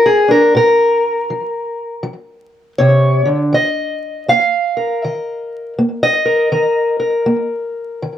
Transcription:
0.00 0.48 F3 medium
0.06 0.30 G#4 medium
0.28 0.52 D4 soft
0.28 0.55 A#4 medium
0.55 1.24 A#2 medium
0.55 2.05 A#4 medium
1.30 1.99 F3 medium
2.03 2.72 F3 medium
2.78 3.25 C3 medium
2.78 3.28 C#5 medium
3.25 3.53 D3 medium
3.53 4.22 D#3 medium
3.53 4.28 D#5 medium
4.28 4.97 A#3 medium
4.28 5.04 F5 medium
4.77 6.25 A#4 soft
5.04 5.73 D#3 medium
5.04 6.02 D#5 medium
5.79 6.47 A#3 medium
6.03 7.53 D#5 loud
6.25 6.52 A#4 medium
6.52 7.22 D#3 medium
6.52 6.99 A#4 soft
7.00 8.18 A#4 soft
7.26 7.97 A#3 medium
8.02 8.18 D#3 medium

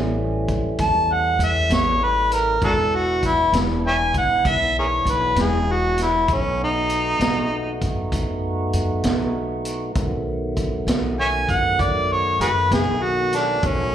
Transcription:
0.00 0.44 A1 medium
0.00 2.58 E3 medium
0.00 2.58 G3 medium
0.00 2.58 A3 medium
0.00 2.58 C#4 medium
0.48 0.77 E2 medium
0.48 kick medium
0.48 closed hi-hat soft
0.78 1.36 E2 medium
0.78 1.14 A5 loud
0.78 kick medium
0.78 closed hi-hat medium
1.13 1.41 F#5 medium
1.39 1.68 E2 medium
1.39 closed hi-hat medium
1.44 1.75 E5 medium
1.70 2.58 A1 medium
1.70 2.05 C#5 medium
1.70 snare medium
1.70 closed hi-hat medium
2.03 2.32 B4 medium
2.32 2.62 A#4 medium
2.32 closed hi-hat medium
2.62 3.50 E1 medium
2.62 6.25 E3 medium
2.62 6.25 B3 medium
2.62 6.25 D4 medium
2.62 2.73 D4 medium
2.62 6.25 E4 medium
2.62 2.72 F#4 medium
2.62 2.97 A4 medium
2.62 kick medium
2.62 closed hi-hat medium
2.95 3.24 F#4 medium
3.23 3.54 E4 medium
3.23 kick medium
3.23 closed hi-hat medium
3.53 4.10 E1 medium
3.53 snare loud
3.53 closed hi-hat medium
3.87 3.94 C#5 medium
3.87 3.96 E5 medium
3.87 4.15 G#5 medium
4.14 4.43 B1 medium
4.14 4.49 F#5 medium
4.14 kick medium
4.14 closed hi-hat medium
4.45 5.02 B1 medium
4.45 4.76 E5 medium
4.45 kick medium
4.45 closed hi-hat medium
4.79 4.85 G#4 medium
4.79 4.87 A#4 medium
4.79 5.12 C#5 medium
5.05 5.34 B1 medium
5.05 closed hi-hat soft
5.11 5.42 B4 medium
5.36 6.24 E1 medium
5.36 snare medium
5.36 closed hi-hat medium
5.40 5.73 G#4 medium
5.72 5.99 F#4 medium
5.98 snare soft
5.98 closed hi-hat medium
6.03 6.35 E4 medium
6.28 7.16 B1 medium
6.28 9.92 A3 medium
6.28 9.92 B3 medium
6.28 9.92 D#4 medium
6.28 9.92 F#4 medium
6.28 kick medium
6.28 closed hi-hat medium
6.33 6.61 C#4 medium
6.64 7.80 D#4 loud
6.89 closed hi-hat soft
7.19 7.77 B1 medium
7.19 snare loud
7.19 closed hi-hat medium
7.81 8.10 F#2 medium
7.81 kick medium
7.81 closed hi-hat medium
8.12 8.69 F#2 medium
8.12 kick medium
8.12 closed hi-hat medium
8.73 9.01 F#2 medium
8.73 closed hi-hat medium
9.04 9.92 B1 medium
9.04 snare medium
9.04 closed hi-hat medium
9.65 closed hi-hat medium
9.95 10.84 B1 medium
9.95 13.60 D#3 medium
9.95 13.60 F#3 medium
9.95 13.60 A3 medium
9.95 13.60 B3 medium
9.95 kick medium
9.95 closed hi-hat medium
10.57 kick medium
10.57 closed hi-hat medium
10.87 11.44 B1 medium
10.87 snare loud
10.87 closed hi-hat medium
11.20 11.28 C#5 medium
11.20 11.27 E5 medium
11.20 11.52 G#5 medium
11.49 11.77 F#2 medium
11.49 11.82 F#5 medium
11.49 kick medium
11.49 closed hi-hat medium
11.79 12.37 F#2 medium
11.79 12.13 D5 medium
11.79 kick medium
11.79 closed hi-hat medium
12.12 12.41 C#5 medium
12.40 12.68 F#2 medium
12.40 12.50 F#4 medium
12.40 12.48 G#4 medium
12.40 12.71 B4 medium
12.40 closed hi-hat medium
12.71 13.59 B1 medium
12.71 13.05 G#4 medium
12.71 snare medium
12.71 closed hi-hat medium
13.03 13.37 F#4 medium
13.33 13.68 D4 medium
13.33 snare soft
13.33 closed hi-hat medium
13.63 13.94 B1 medium
13.63 13.94 D#3 medium
13.63 13.94 F#3 medium
13.63 13.94 A3 medium
13.63 13.94 B3 medium
13.63 13.94 C#4 medium
13.63 kick loud
13.63 closed hi-hat medium

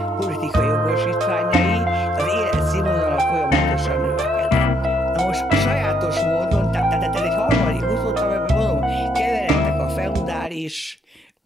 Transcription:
0.00 0.52 G2 medium
0.00 0.51 D#4 medium
0.00 0.51 F4 medium
0.00 0.51 A4 medium
0.00 0.51 F5 medium
0.22 closed hi-hat medium
0.54 1.51 A2 medium
0.54 4.48 F4 medium
0.54 4.49 A4 medium
0.54 4.48 C5 medium
0.54 0.88 D#5 medium
0.54 kick medium
0.54 closed hi-hat medium
0.88 1.19 C5 medium
1.21 1.54 D#5 medium
1.21 closed hi-hat medium
1.53 2.50 F2 medium
1.53 1.74 F3 soft
1.53 1.74 C4 soft
1.53 1.74 D#4 soft
1.53 1.73 A4 medium
1.53 1.86 F5 medium
1.53 snare medium
1.53 closed hi-hat medium
1.87 2.18 F5 medium
2.20 2.85 D#5 medium
2.20 closed hi-hat medium
2.53 3.49 D#2 medium
2.53 kick medium
2.53 closed hi-hat medium
2.86 3.18 D#5 medium
3.18 3.50 G5 medium
3.18 closed hi-hat medium
3.51 4.48 D2 medium
3.51 3.73 F3 soft
3.51 3.73 C4 medium
3.51 3.72 D#4 medium
3.51 3.72 A4 medium
3.51 3.87 F5 medium
3.51 snare medium
3.51 closed hi-hat medium
3.85 4.20 C5 medium
4.19 4.83 E5 medium
4.19 closed hi-hat medium
4.51 5.49 C2 medium
4.51 4.71 C3 medium
4.51 4.71 G3 medium
4.51 4.72 A#3 medium
4.51 8.46 C4 medium
4.51 4.72 E4 medium
4.51 8.46 E4 medium
4.51 8.46 A#4 medium
4.51 kick loud
4.51 closed hi-hat medium
4.85 5.16 E5 medium
5.19 5.50 F#5 medium
5.19 closed hi-hat medium
5.51 6.48 G1 medium
5.51 5.72 C3 soft
5.51 5.72 G3 soft
5.51 5.72 A#3 medium
5.51 5.71 E4 medium
5.51 5.83 E5 medium
5.51 snare medium
5.51 closed hi-hat medium
5.84 6.16 D#5 medium
6.17 6.78 E5 medium
6.17 closed hi-hat medium
6.51 7.48 A1 medium
6.51 kick medium
6.51 closed hi-hat medium
6.78 6.82 F#5 medium
6.83 7.16 G5 medium
7.16 7.79 E5 medium
7.16 closed hi-hat medium
7.49 8.46 A#1 medium
7.49 7.71 G3 medium
7.49 7.70 A#3 medium
7.49 7.70 E4 medium
7.49 snare medium
7.49 closed hi-hat medium
7.53 7.71 C3 soft
7.83 8.17 C5 medium
8.16 8.50 D#5 medium
8.16 closed hi-hat medium
8.49 9.46 C2 medium
8.49 10.46 A#3 medium
8.49 10.46 C4 medium
8.49 10.46 E4 medium
8.49 8.83 E5 medium
8.49 kick medium
8.49 closed hi-hat medium
8.83 9.15 F#5 medium
9.15 9.49 F#5 medium
9.15 closed hi-hat medium
9.49 10.45 D2 medium
9.49 9.69 C3 soft
9.49 9.69 G3 soft
9.49 9.69 A#3 soft
9.49 9.68 E4 medium
9.49 10.36 E5 medium
9.49 snare medium
9.49 closed hi-hat medium
10.15 kick medium
10.15 closed hi-hat medium
10.36 10.46 D5 medium

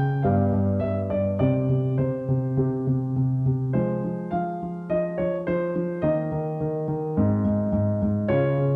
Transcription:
0.00 0.23 C#3 soft
0.00 0.20 C#4 soft
0.00 0.20 F4 soft
0.00 0.23 G5 medium
0.23 0.51 G2 medium
0.23 1.36 B3 soft
0.23 1.36 G4 soft
0.23 0.80 F5 medium
0.53 0.79 G2 soft
0.80 1.09 G2 soft
0.80 0.98 E5 medium
1.10 1.39 G2 soft
1.10 1.38 D5 medium
1.39 1.68 C3 soft
1.39 2.54 C4 soft
1.39 2.54 G4 soft
1.39 1.94 D5 medium
1.69 1.97 C3 soft
1.98 2.27 C3 soft
1.98 2.68 C5 soft
2.28 2.56 C3 soft
2.57 2.85 C3 soft
2.57 3.70 C4 soft
2.57 3.70 G4 soft
2.87 3.15 C3 soft
3.16 3.44 C3 soft
3.46 3.74 C3 soft
3.73 4.02 F3 soft
3.73 6.00 G#3 soft
3.73 6.00 G#4 soft
3.73 4.28 C5 medium
4.04 4.31 F3 soft
4.31 4.60 F3 soft
4.31 4.89 F5 medium
4.62 4.89 F3 soft
4.90 5.17 F3 soft
4.90 5.15 D#5 medium
5.18 5.46 F3 soft
5.18 5.35 C#5 medium
5.47 5.74 F3 medium
5.47 6.04 C5 medium
5.75 6.03 F3 soft
6.02 6.30 D#3 medium
6.02 7.13 A#3 soft
6.02 7.13 D#4 soft
6.02 7.97 D#5 medium
6.32 6.59 D#3 soft
6.60 6.86 D#3 medium
6.88 7.16 D#3 medium
7.17 7.43 G#2 medium
7.17 8.26 C4 soft
7.17 8.26 D#4 soft
7.45 7.71 G#2 medium
7.72 8.00 G#2 medium
8.02 8.29 G#2 medium
8.28 8.56 C#3 medium
8.28 8.75 C#4 soft
8.28 8.75 F4 soft
8.28 8.75 C#5 medium
8.58 8.75 C#3 soft

